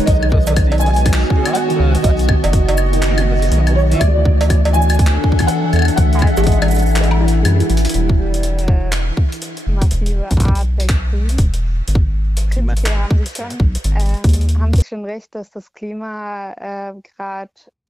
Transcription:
Already playing: D#4 G#4 B4
0.06 B1 D#3 B3 D#5, kick, closed hi-hat
0.23 D#3, high woodblock
0.27 F#4
0.32 kick
0.47 D#3, closed hi-hat, cowbell, shaker
0.56 kick, closed hi-hat, high woodblock
0.72 D#3, closed hi-hat, cowbell
0.78 D#3 G#5, closed hi-hat, shaker
0.86 closed hi-hat
0.96 closed hi-hat
1.06 D#3, kick, closed hi-hat, high woodblock
1.13 clap
1.30 D#3, kick
1.45 D#3, closed hi-hat, high woodblock
1.53 F#5, closed hi-hat
1.70 D#3 D#5, closed hi-hat
1.79 C#2
1.95 D#3, closed hi-hat
2.03 B1 D#5, kick, closed hi-hat
2.19 closed hi-hat
2.29 D#3, kick, high woodblock
2.44 F#1, closed hi-hat, cowbell
2.53 D#3, kick, closed hi-hat
2.69 D#3, closed hi-hat, cowbell
2.78 high woodblock, shaker
2.93 D#3, closed hi-hat
3.02 clap, closed hi-hat
3.18 D#3, closed hi-hat, high woodblock
3.27 D#3
3.42 closed hi-hat
3.52 B1 D#3, closed hi-hat
3.67 closed hi-hat, high woodblock
3.75 D#3 C#5
3.92 D#3 E5, closed hi-hat
3.99 D2 D4 D5, kick, closed hi-hat, high woodblock
4.16 E3
4.25 kick
4.40 E3 A4, closed hi-hat, cowbell
4.50 E3, kick, closed hi-hat, high woodblock
4.65 E5 F#5, closed hi-hat, cowbell
4.73 E3 G#5, shaker
4.82 shaker
4.90 closed hi-hat, high woodblock, shaker
4.94 shaker
4.99 E3, kick, closed hi-hat
5.07 clap
5.14 E3
5.24 kick
5.32 kick
5.39 E3, kick, closed hi-hat, high woodblock
5.47 F#5, closed hi-hat
5.64 E3
5.73 E2 E3, closed hi-hat, high woodblock
5.76 high woodblock
5.79 high woodblock
5.82 high woodblock
5.85 closed hi-hat, high woodblock
5.96 D2 E3 F#5, kick, closed hi-hat
6.13 closed hi-hat
6.19 E3, kick, closed hi-hat, high woodblock
6.27 closed hi-hat
6.37 A1 E3, closed hi-hat, cowbell, shaker
6.44 closed hi-hat
6.47 kick, closed hi-hat
6.52 closed hi-hat
6.62 E3, closed hi-hat, cowbell, high woodblock
6.68 closed hi-hat
6.71 closed hi-hat, shaker
6.75 closed hi-hat, shaker
6.79 closed hi-hat, shaker
6.83 shaker
6.87 E3, shaker
6.89 shaker
6.91 shaker
6.94 E3, clap, closed hi-hat, shaker
7.04 closed hi-hat
7.11 high woodblock
7.20 E4
7.28 closed hi-hat
7.45 F#2 E3, closed hi-hat, high woodblock
7.60 E4, closed hi-hat
7.70 A1 E3, closed hi-hat
7.77 closed hi-hat
7.85 E4, closed hi-hat
7.89 closed hi-hat
7.94 E1, closed hi-hat
8.09 kick
8.34 closed hi-hat
8.43 closed hi-hat
8.59 closed hi-hat
8.68 kick
8.92 clap, closed hi-hat
9.17 kick
9.32 closed hi-hat
9.42 closed hi-hat
9.57 closed hi-hat
9.66 F#1
9.82 kick, closed hi-hat
9.91 E1, closed hi-hat
10.06 closed hi-hat
10.31 B1, kick, closed hi-hat
10.37 kick, closed hi-hat
10.40 kick
10.45 kick
10.48 kick
10.55 closed hi-hat
10.57 closed hi-hat
10.59 closed hi-hat
10.61 closed hi-hat
10.63 closed hi-hat
10.80 closed hi-hat
10.89 kick, clap, closed hi-hat
11.29 closed hi-hat
11.38 E1, kick, closed hi-hat
11.54 closed hi-hat
11.88 G#1, closed hi-hat
11.95 kick
12.37 closed hi-hat
12.52 closed hi-hat
12.77 closed hi-hat
12.86 clap, closed hi-hat
13.11 kick
13.26 closed hi-hat
13.35 closed hi-hat
13.50 closed hi-hat
13.60 B1, kick
13.75 closed hi-hat
13.84 G#1, closed hi-hat
14.00 closed hi-hat
14.06 closed hi-hat
14.09 closed hi-hat
14.14 closed hi-hat
14.17 closed hi-hat
14.24 D#2, kick, closed hi-hat
14.29 closed hi-hat
14.33 closed hi-hat
14.41 closed hi-hat
14.49 closed hi-hat
14.73 kick, closed hi-hat
14.76 closed hi-hat
14.78 closed hi-hat

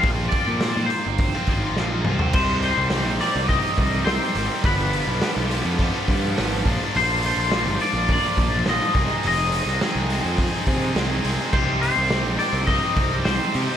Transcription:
Already playing: C4
0.03 A#1 A#2 F3, kick, open hi-hat
0.07 A#3 C4 F4
0.29 D5, kick, open hi-hat
0.33 F3 A#3 C4 F4
0.47 A#2
0.61 A#2 F3 A#3 C4 F4, snare, open hi-hat
0.76 A#2 A#3 C4 F4
0.86 A#3 C5, open hi-hat
0.91 muted overdriven electric guitar stroke
1.06 G1
1.18 C4, kick, open hi-hat
1.35 A#3 C4 F4
1.47 G#1 F3 A#3 C4 F4, kick, open hi-hat
1.65 A#3 C4 F4
1.76 A#1 A#2 F3 A#3 C4, snare
1.81 F4
1.94 A#3 C4 F4
2.05 C2 F3 A#3, mid tom
2.09 C4 F4
2.19 C4 F4, floor tom
2.23 A#3
2.33 C2 C3 D#3 G3 C4 D#4 G4 C5 D#5 G5 D6, kick, crash
2.62 C5, open hi-hat
2.78 C2
2.90 C3 D#3 G3 C4 D#4 G4, snare, open hi-hat
3.06 A#1
3.21 C3 D#3 G3 C4 D#4 G4 D5, open hi-hat
3.35 C2
3.49 C3 D#3 G3 C4 D#4 G4 D#5, kick, open hi-hat
3.78 C2, kick, open hi-hat
4.05 C2 C3 D#3 G3 C4 D#4 G4 C5, snare, open hi-hat
4.35 G#1 C3 D#3 G3 C4 D#4 G4, open hi-hat
4.63 G1 G2 D3 F3 G3 D4 B4 F5, kick, open hi-hat
4.67 B3 G4
4.93 open hi-hat
5.07 B1
5.21 G2 D3 F3 G3 B3 D4 G4, snare, open hi-hat
5.37 B1
5.51 G2 D3 F3 G3 B3 D4 G4, open hi-hat
5.65 F2
5.79 G2 D3 F3 G3 B3 D4 G4, kick, open hi-hat
6.08 G2, kick, open hi-hat
6.37 G#1 G2 D3 F3 G3 B3 D4 G4, snare, open hi-hat
6.64 A#1 A#2 D3 F3 A#3 D4 F4 C5 A#5, kick, open hi-hat
6.94 A#1 A#2 D3 F3 A#3 D4 F4 C5, open hi-hat
7.23 C5, open hi-hat
7.37 A#1
7.51 A#2 D3 F3 A#3 D4 F4, snare, open hi-hat
7.65 G1
7.79 A#2 D3 F3 D5, open hi-hat
7.83 A#3 D4 F4
7.93 A#1
8.08 A#2 D3 F3 A#3, kick, open hi-hat
8.12 D4 F4 D5
8.37 A#1, kick, open hi-hat
8.66 A#1 A#2 D3 F3 A#3 D4 F4 D#5, snare, open hi-hat
8.94 C2 C3 D#3 G#3 C4 D#4 G#4 C5 G#5 D#6, kick, open hi-hat
9.23 F1 C3 D#3 G#3 C4 D#4 G#4, open hi-hat
9.27 D#5
9.52 open hi-hat
9.66 C2
9.81 C3 D#3 G#3 C4 D#4 G#4, snare, open hi-hat
9.96 C2
10.10 C3 D#3 G#3 C4 D#4 G#4, open hi-hat
10.25 F2
10.38 C3 D#3 G#3 C4 D#4 G#4, kick, open hi-hat
10.67 C3, kick, open hi-hat
10.95 C2 C3 D#3 G#3 C4 D#4 G#4, snare, open hi-hat
11.24 C2 C3 D#3 G#3 C4 D#4 G#4, open hi-hat
11.53 C2 C3 D#3 G3 C4 D#4 G4 C5 D#5 G5 D6, kick, crash
11.81 C5, open hi-hat
11.97 C2
12.10 C3 D#3 G3 C4 D#4 G4, snare, open hi-hat
12.24 A#1
12.39 C3 D#3 G3 C4 D#4 G4 D5, open hi-hat
12.53 C2
12.67 C3 D#3 G3 C4 D#4 G4 D#5, kick, open hi-hat
12.97 C2, kick, open hi-hat
13.25 C2 C3 D#3 G3 C4 D#4 G4 C5, snare, open hi-hat
13.54 C3 D#3 G3 C4 D#4 G4, open hi-hat

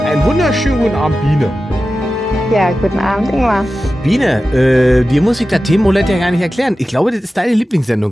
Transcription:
Already playing: G#1 D#3 G#3 D#4 G#4 D#5 D#6
0.20 G#1 B4 D#5 G#5, taiko
0.24 B3
0.49 D#5 G#5
0.53 B3 B4
0.66 taiko
0.79 G#1 G#3 B3 G#4 B4 D#5 G#5
0.96 taiko low-mid
1.10 B3 B4 D#5 G#5, taiko low-mid
1.25 taiko
1.39 B3 B4 D#5 G#5
1.55 taiko low-mid
1.70 C2 D#3 G3 A3 C4 G4 A4 C5 D#5 G5 A5, taiko
2.01 C4 G4 D#5 G5
2.31 C2 C4 G4 D#5 G5, taiko
2.60 C4 G4 D#5 G5
2.76 taiko
2.90 C2 G3 C4 G4 D#5 G5
3.22 C4 G4 D#5 G5
3.37 taiko
3.53 C4 G4 D#5 G5
3.82 C2 D#3 C4 D#4 G4 D#5 G5, taiko
4.13 C4 G4 D#5 G5
4.44 C2 C4 G4 D#5 G5, taiko
4.74 C4 G4 D#5 G5
4.91 taiko
5.07 C2 C4 G4 D#5 G5
5.37 C4 G4 D#5 G5
5.53 taiko high
5.68 C4 G4 D#5 G5, taiko high
5.84 taiko low
5.99 E2 E3 G3 B3 E4 G4 B4 E5 G5, taiko

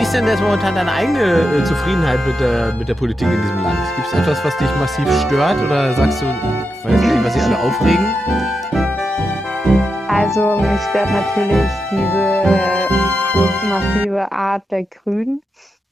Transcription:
Already playing: G1 G4 C5 E5 G5
0.21 E4 G4 C5
0.78 G4 C5 E5
1.13 G#4 C5 F5
1.34 F2 C3 F3 G#3 C4 F4 G#5
1.57 C2 C3 F3 G#3 C4 F4
1.81 G5
2.27 G#5
3.20 F2 C3 F3 A3 C4 F4 A4 C5 A5
3.56 E5
3.65 C2 C3 F3 A3 C4 F4 F5
3.69 A4 C5
4.01 G5
4.12 F2 C3 F3 A3 C4 F4 A4 C5 F5
4.46 A5
4.58 C2 C3 F3 A3 C4 F4 A4 C5 F5 G5
4.84 C2
4.93 E5
5.04 D2 D3 A3 D4 F#4 A4 D5 F#5
5.29 F#4 A4 C5
5.51 A1 D3 A3 D4 F#4
5.75 F#4 A4 D5
5.96 D2 D3 A3 D4 F#4
6.42 A1 D3 A3 D4 F#4
6.88 D2 D3 G3 B3 F4 B4 D5 F5
7.25 E5
7.34 D2 D3 G3 B3 F4 B4 F5 A5
7.73 G5
7.80 D2 D3 G3 B3 F4 B4 F5
8.14 B5
8.18 A5
8.26 D2 D3 G3 B3 F4 B4 G5
8.63 F5
8.72 C2 C3 E3 G3 D4 E4 G4 E5 G5
8.96 G4 D5
9.17 G1 C3 E3 G3 D4 E4
9.43 E4 G4 C5
9.64 C2 C3 E3 G3 D4 E4
10.10 G1 C3 E3 G3 D4 E4 A5
10.58 C2 C3 E3 A3 C4 E4 G4 A4 G5
10.62 E5
10.96 G5
11.04 G1 C3 E3 A3 C4 E4 E5 A5
11.39 A#5
11.50 C2 C3 E3 A3 C4 E4 E5 A5
11.97 G1 C3 E3 A3 C4 E4 A5
12.43 F2 F3 G3 C4 G4 C5 G5 C6
12.79 A#5
12.89 C2 F3 G3 C4 G4 F5 G5 C6
13.24 D6
13.34 F2 F3 G3 C4 G4 F5 G5 C6
13.42 D6
13.50 C6
13.80 C2 F3 G3 C4 G4 A#5

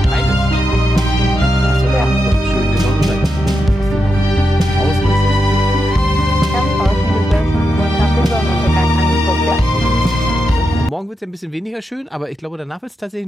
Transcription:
0.04 C2 C3 G4 D#5 F5 C6 F6, kick, ride
0.28 G3
0.50 D#4 D#5 D#6, ride
0.72 A#1 G3, ride
0.94 D#4 G4, snare, ride
0.99 G5
1.18 G3
1.41 C2 C3 F5 F6, ride
1.63 G3
1.86 C3 D#5 D#6, ride
2.10 G3
2.31 G1 D#4, kick, ride
2.55 G3
2.77 D#4, snare
2.99 G3, snare
3.22 D2 C3, snare
3.46 G3, snare
3.67 G1 G3 D5 G5, kick, ride
3.91 D4
4.13 G3 G4 G5, ride
4.36 F1 D4
4.58 G3 G5, snare, ride
4.62 G4
4.83 D4
5.04 G1 G3 B4 B5, ride
5.29 D4
5.49 G3, ride
5.73 D4
5.95 D2 G3 C5 C6, kick, ride
6.18 D4
6.40 G3, snare, ride
6.65 D4
6.86 F2 G3 B4 B5, kick, ride
7.09 D4, ride
7.31 D#2 D#4 D#5 D6, kick, ride
7.54 A#3
7.76 G3 G4 G5, ride
7.99 D2 A#3, ride
8.20 A#2, ride
8.24 G4 G5, snare
8.44 A#3
8.67 D#2 D#3 A#4 A#5
8.90 A#3
9.12 D#3, ride
9.35 A#3
9.58 A#1 D#3 C5 C6, kick, ride
9.81 A#3
10.03 D#3, snare, ride
10.27 A#3
10.49 D#2 D#3 A#4 A#5, kick
10.72 A#3

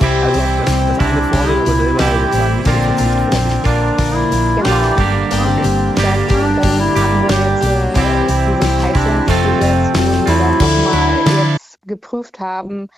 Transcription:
0.00 C2 C3 E3 G3 C4 E4 G4, kick, crash
0.34 C2 C4 E4 G4, open hi-hat
0.66 C2 G3 C4 E4 G4, snare, open hi-hat
0.99 C2 C3 E3 G3 C4 D4 E4 G4, kick, open hi-hat
1.33 C2 C3 G3 C4 E4 G4, kick, open hi-hat
1.49 E4
1.65 C2 C4 E4 G4, open hi-hat
1.98 C2 C3 E3 G3 C4 E4 G4, snare, open hi-hat
2.31 A1 C4 E4 G4, open hi-hat
2.65 A#1 A#2 D3 F3 A#3 C4 D4 A#4, kick, open hi-hat
2.69 F4
2.98 A#1 F3 A#3 D4 A#4, open hi-hat
3.31 A#1 F3 A#3 D4 A#4, snare, open hi-hat
3.48 snare
3.64 A#1 D3 F3 A#3 D4 F4 A#4, kick, open hi-hat
3.68 A#2
3.98 A#1 A#2 D3 F3 A#3 D4 A#4, kick, open hi-hat
4.14 E4
4.31 A#1 F3 A#3 D4 A#4, open hi-hat
4.64 A#1 A#2 D3 F3 A#3 D4 G4 A#4, snare, open hi-hat
4.68 F4
4.82 snare
4.97 G1 G2 D3 G3 A#3 D4 G4, kick, open hi-hat
5.31 G1 G2 D3 G3 A#3 C4 D4 G4, open hi-hat
5.62 G1 G3 A#3 D4 G4, open hi-hat
5.95 G1 G2 D3 G3 A#3 D4 G4, snare, open hi-hat
6.28 G1 G3 A#3 D4 G4, kick, open hi-hat
6.61 G1 G2 D3 G3 A#3 D4 G4, kick, open hi-hat
6.80 E4
6.96 G1 D3 G3 A#3 D4 G4, open hi-hat
7.00 G2
7.28 G1 G3 A#3 D4 G4, snare, open hi-hat
7.61 B1 G3 A#3 D4 G4, open hi-hat
7.94 C2 C3 E3 G3 C4 E4 G4, kick, open hi-hat
8.28 C2 C4 E4 G4, open hi-hat
8.61 C2 G3 C4 E4 G4, snare, open hi-hat
8.79 snare
8.95 C2 C3 E3 G3 C4 D4 E4 G4, kick, open hi-hat
9.26 F1 F2 C3 F3 A3 C4 F4 A4, kick, open hi-hat
9.61 F1 C4 F4 A4, open hi-hat
9.94 F1 F3 C4 F4 A4, snare, open hi-hat
10.11 snare
10.26 E2 F2 C3 F3 A3 E4 F4 A4, open hi-hat
10.31 C4
10.60 D2 D3 F3 D4 E4 A4, kick, crash
10.93 D2 D4 E4 A4, crash
11.26 D3 F3 D4 E4 A4, snare, crash

